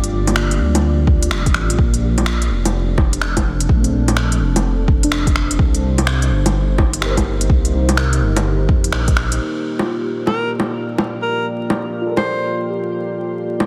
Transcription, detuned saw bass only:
Already playing: G1
0.12 G1
0.60 D2
1.31 F1
1.54 A1
1.79 A#1
2.50 F1
3.69 A#1
3.93 A#1
4.40 F1
5.27 F1
5.50 F1
5.59 C2
6.31 G1
7.50 C2
7.74 C2
8.22 G1
8.69 F2
8.93 A#1

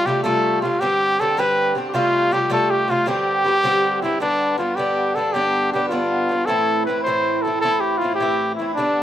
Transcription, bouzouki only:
0.06 C3 G3 A3 F4
0.24 C3 G3 A3 F4
0.62 C3 G3 A3 F4
0.81 G2 D3 C4 G4
1.19 G2 D3 C4 G4
1.37 G2 D3 C4 G4
1.75 G2 D3 C4 G4
1.94 C3 G3 A3 F4
2.31 C3 G3 A3 F4
2.50 C3 G3 A3 F4
2.88 C3 G3 A3 F4
3.06 G2 D3 C4 G4
3.44 G2 D3 C4 G4
3.63 G2 D3 C4 G4
4.02 G2 D3 C4 G4
4.20 G2 D3 B3 D4
4.58 G2 D3 B3 D4
4.77 G2 D3 B3 D4
5.15 G2 D3 B3 D4
5.34 G2 D3 B3 D4
5.73 G2 D3 B3 D4
5.91 G2 D3 B3 D4
6.29 G2 D3 B3 D4
6.47 A2 E3 C4 E4
6.87 A2 E3 C4 E4
7.06 A2 E3 C4 E4
7.45 A2 E3 C4 E4
7.62 A2 E3 C4 E4
8.01 A2 E3 C4 E4
8.20 A2 E3 C4 E4
8.59 A2 E3 C4 E4
8.77 G2 D3 B3 D4

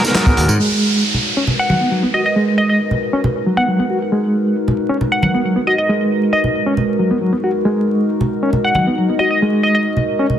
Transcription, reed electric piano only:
0.04 B3
0.15 F#3
0.27 B3
0.37 F#4
0.59 G#3
1.37 C#4
1.70 F#3
1.81 B3
1.91 F#3
2.03 B3
2.14 F#4
2.36 G#3
3.13 C#4
3.46 F#3
3.57 B3
3.68 F#3
3.79 B3
3.90 F#4
4.12 G#3
4.89 C#4
5.23 F#3
5.34 B3
5.45 F#3
5.56 B3
5.67 F#4
5.89 G#3
6.67 C#4
6.99 F#3
7.11 B3
7.21 F#3
7.33 B3
7.44 F#4
7.65 G#3
8.43 C#4
8.76 F#3
8.87 B3
8.98 F#3
9.09 B3
9.20 F#4
9.42 G#3
10.20 C#4

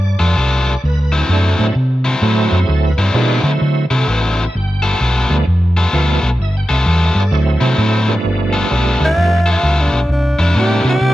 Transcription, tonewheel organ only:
Already playing: D5
0.85 B4
1.01 B4
1.17 E4
1.32 A3 D4
1.58 F#3 A3 C4 E4
2.22 F#3 A3 C4 E4
2.66 G#4
2.71 A4
2.87 B4
3.02 D5
3.14 F3 G#3 B3 D#4 D5
3.45 F#3 A3 C4 E4
3.90 G#4
3.95 A4
4.09 B4
4.25 D5
4.41 E5
4.57 G5
4.82 F#5
4.87 G5
5.30 F3 A3 B3 D4
5.93 F3 A3 B3 F4
6.42 E5
6.57 G5
6.68 D#5
6.73 E5
6.88 G5
7.04 E5
7.19 A4 D5
7.31 F#3 A3 C4 E4
8.07 G2 F3 A3 B3 D4
8.70 G3 A3 B3 D4 F4
10.56 G3 A#3 C4 D4 E4

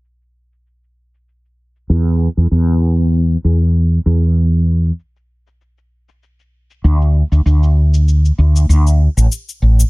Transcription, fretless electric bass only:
1.90 E2
2.37 E2
2.51 E2
3.44 E2
4.06 E2
6.84 D2
7.32 D2
7.46 D2
8.38 D2
8.69 D2
9.17 A1
9.62 A1

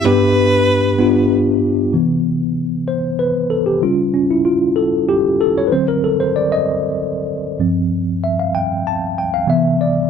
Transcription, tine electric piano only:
0.04 G2 B3 D4 G4
0.99 B3 D4 F4
1.93 C3 E3 B3
2.88 C5
3.19 B4
3.50 A4
3.66 G4
3.82 C#3 G3 C#4 F4
4.14 C#4
4.31 E4
4.45 F4
4.76 A4
5.09 G4
5.41 A4
5.58 C#5
5.67 D3 F#3 B4
5.72 C4 C5
5.88 A#4
6.04 A4
6.20 C5
6.36 D5
6.52 D#5
7.59 G2 F3 C4
8.24 E5
8.39 F5
8.55 G5
8.87 A5
9.18 G5
9.34 F5
9.47 C3 E3 B3 E5
9.81 D5

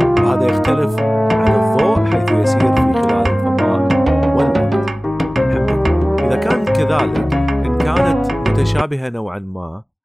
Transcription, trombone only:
Already playing: F4
0.34 D#4
0.66 C4
0.82 A3
2.29 D#4
2.45 C4
2.61 C4
2.94 A#3
3.43 C4
3.59 D#4
3.75 C#4
3.92 C4
4.08 C#4
5.54 G3
5.65 G#3
5.76 G3
5.87 F3
6.03 G3
6.20 G#3
7.50 G#3
7.66 B3
7.99 C#4
8.15 B3

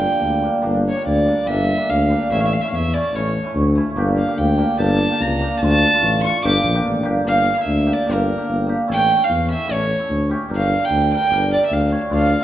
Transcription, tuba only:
0.21 D2
0.63 G1
1.06 D2
1.47 G1
1.89 D2
2.31 A1
2.72 E2
3.13 A1
3.54 D2
3.95 G1
4.38 D2
4.78 G1
5.20 C#2
5.62 D2
6.01 A1
6.44 G1
6.63 A#1
6.84 A1
7.04 G1
7.25 G1
7.66 D2
8.08 G1
8.48 G1
8.89 A1
9.29 E2
9.69 A1
10.09 D2
10.50 G1
10.90 D2
11.30 G1
11.71 D2
12.10 D2

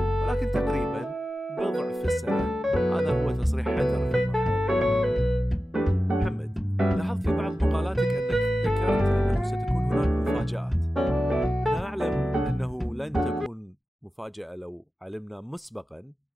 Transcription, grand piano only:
0.54 C#3 A3 F#4 B4 D5
1.57 F#3 B3 E4 A4 C#5
2.27 G3 C#4 F#4 B4 D5
2.73 F#3 B3 E4 A4 C#5
3.08 F#3 B3 E4 A4 C#5
3.66 F#3 B3 E4 A4 C#5
4.69 F#3 B3 E4 A4 C#5
5.74 E3 A3 D4 G4 B4
6.09 A3 D4 G4 C#5 F#5
6.79 G3 C#4 F#4 B4 E5
7.26 E3 A3 D4 G4 C#5
7.61 E3 A3 D4 G4 C#5
8.87 G3 B3 E4 A4 D5
9.90 E3 A3 D4 G4 C#5
10.26 E3 A3 D4 G#4 C#5
10.96 F#3 B3 E4 A4 D5
11.30 F#3 B3 E4 A4 D5
12.00 F#3 B3 E4 A4 D5
12.34 A3 D4 G#4 C#5 F#5
13.14 A3 D4 G#4 C#5 F#5

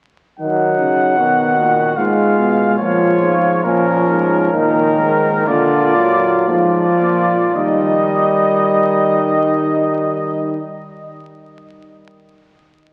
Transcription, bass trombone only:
0.40 D#3
0.79 C#3
1.18 B2
1.58 A#2
1.97 G#2
2.38 B2
2.79 A#2
3.21 G#2
3.64 A#2
4.08 G#2
4.53 A#2
4.99 G#2
5.47 A#2
6.48 G#2
7.01 A#2
7.56 D#3

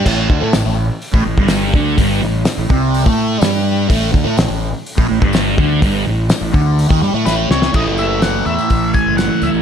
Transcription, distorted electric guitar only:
0.05 A2
0.30 D3
0.41 A3
0.54 A2
0.65 A2
1.13 A2
1.26 A2
1.38 G2
1.74 D3
1.97 G2
2.22 A2
2.58 A2
2.70 C3
3.06 A3
3.40 G3
3.88 A2
4.12 D3
4.24 A3
4.37 A2
4.48 A2
4.97 A2
5.09 A2
5.21 G2
5.57 D3
5.81 G2
6.06 A2
6.41 A2
6.53 D3
6.89 D#3
7.02 G3
7.15 A3
7.26 A2
7.50 C3
7.72 A2 E3 A3

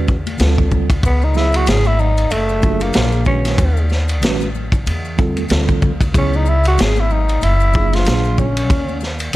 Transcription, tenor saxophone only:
1.06 B3
1.24 D#4
1.37 E4
1.56 F#4
1.69 G#4
1.87 E4
2.00 D#4
2.31 A3
2.82 A#3
3.27 C#4
6.18 C#4
6.37 D#4
6.49 E4
6.67 F#4
6.82 G#4
7.00 E4
7.12 D#4
7.44 E4
7.94 F4
8.39 C#4

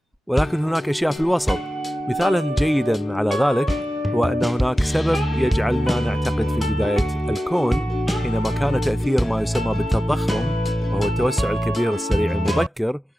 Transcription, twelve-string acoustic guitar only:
0.36 D3 A3 D4 F#4 A4
1.09 A3 D4 F#4 A4
1.47 D3 A3 D4 F#4 A4
2.20 D4 F#4 A4
2.57 D3 A3 D4 F#4 A4
3.31 A3 D4 F#4 A4
3.67 D3 A3 D4 F#4 A4
4.40 D4 F#4 A4
4.77 D3 A3 D4 F#4 A4
5.15 A3 D4 F#4 A4
5.34 D4 F#4 A4
5.70 D4 F#4 A4
5.88 D3 A3 D4 F#4 A4
6.24 A3 D4 F#4 A4
6.42 D4 F#4 A4
6.79 D4 F#4 A4
6.99 D3 A3 D4 F#4 A4
7.35 A3 D4 F#4 A4
7.54 D4 F#4 A4
7.90 D4 F#4 A4
8.08 D3 A3 D4 F#4 A4
8.45 A3 D4 F#4 A4
8.64 D4 F#4 A4
9.00 D4 F#4 A4
9.18 A2 E3 A3 C#4 E4 A4
9.54 A3 C#4 E4 A4
9.73 A3 C#4 E4 A4
10.09 A3 C#4 E4 A4
10.28 A2 E3 A3 C#4 E4 A4
10.64 A3 C#4 E4 A4
10.82 A3 C#4 E4 A4
11.18 A3 C#4 E4 A4
11.37 A2 E3 A3 C#4 E4 A4
11.74 A3 C#4 E4 A4
11.92 A3 C#4 E4 A4
12.28 A3 C#4 E4 A4
12.45 A2 E3 A3 C#4 E4 A4

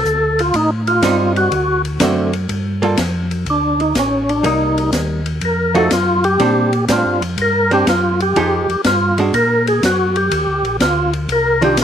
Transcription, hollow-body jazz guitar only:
1.02 G3 C4 D#4
2.00 D3 A3 C4 F#4
2.82 G3 A#3 F4 A4
4.43 G3 A#3 D#4
5.75 F3 A3 D#4 F#4
6.40 G3 C4 D4
6.89 G3 C4 D4
7.71 G3 C4 D4
8.36 F3 G#3 D#4 G4
9.19 G#3 D4 F#4
11.62 D#3 G3 D4 F4

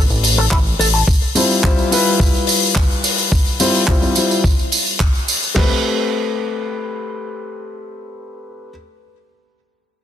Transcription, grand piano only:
1.35 G3 E4 F4 C5
1.63 G3 E4 F4 C5
1.91 G3 E4 F4 B4
3.59 G3 E4 F4 C5
3.88 G3 F4 C5
4.16 G3 E4 F4 C5
5.55 A3 C4 G4 B4

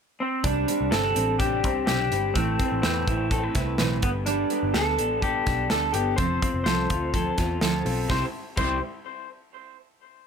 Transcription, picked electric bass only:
0.44 C2
0.81 C2
0.93 G1
1.16 A1
1.64 C2
1.88 B1
2.12 G1
2.35 A1
2.72 A1
2.84 E2
3.08 A1
3.55 C2
3.79 B1
4.03 G1
4.63 G1
4.75 D2
4.99 A1
5.47 B1
5.71 D2
5.94 G1
6.18 F1
6.54 F1
6.66 C2
6.90 D2
7.38 E2
7.61 D2
7.85 B1
8.10 C2
8.57 C2

